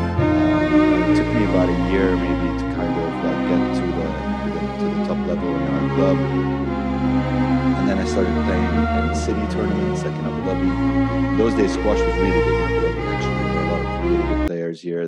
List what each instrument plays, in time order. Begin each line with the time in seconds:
Already playing: viola section C4 F4, violin section A4 A5, oboe A4
0.16 double bass section A#1, timpani A#2, cello section D#4, viola section F4, violin section A#4 C#5
0.61 viola section F#4
1.05 viola section G#4
1.44 cello section C#4, viola section F4, violin section F5
1.86 violin section D#5
2.30 violin section C#5
2.72 double bass section C2, cello section C4, viola section D#4, violin section G#4 D#5
3.16 violin section F4
3.56 violin section F#4
4.00 cello section G#3, viola section D#4, violin section G#4
4.47 viola section G#4
4.92 viola section F#4
5.37 double bass section C#2, cello section C#4, viola section F4, violin section A#4 C#5
5.81 viola section G#4
6.22 viola section F#4
6.65 cello section C4, viola section F4, violin section G#4 F5
7.07 viola section D#4
7.50 viola section F4
7.92 double bass section D#2, cello section A#3, violin section F#4, viola section F#4
8.34 viola section D#4
8.75 viola section F5
9.15 cello section F#3, viola section F#4, violin section A#4 D#5
10.21 cello section A#3
10.42 double bass section A#1, viola section C#4, cello section C#4, violin section G#4 G#5
10.65 viola section F4, violin section A#4 F5
10.85 viola section C#4, violin section G#4 G#5
11.08 viola section F4, violin section A#4 F5
11.29 viola section C#4, violin section G#4 G#5
11.52 viola section F4, violin section A#4 F5
11.73 double bass section A#1, viola section C#4, violin section G#4 G#5, cello section A#4
11.94 viola section F4, violin section A#4 F5
12.15 viola section C#4, violin section G#4 G#5
12.36 viola section F4, violin section A#4 F5
12.57 viola section C#4, violin section G#4 G#5
12.76 viola section F4, violin section A#4 F5
12.96 double bass section C2, viola section D#4, cello section G#4, violin section G#4 C5
13.18 viola section F#4, violin section C5 D#5
13.39 viola section D#4, violin section G#4 C5
13.59 viola section F#4, violin section C5 D#5
13.81 viola section D#4, violin section G#4 C5
14.01 cello section F4, viola section F#4, violin section C5 D#5
14.20 double bass section C2, cello section D#4, viola section D#4, violin section G#4 C5
14.42 viola section F#4, violin section C5 D#5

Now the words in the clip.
Um, and it took me about a year maybe to kind of like get to the to the to the top level in our club and then I started playing in city tournaments like in Abu Dhabi those days squash was really big in Abu Dhabi. Actually, there were a lot of really good players here.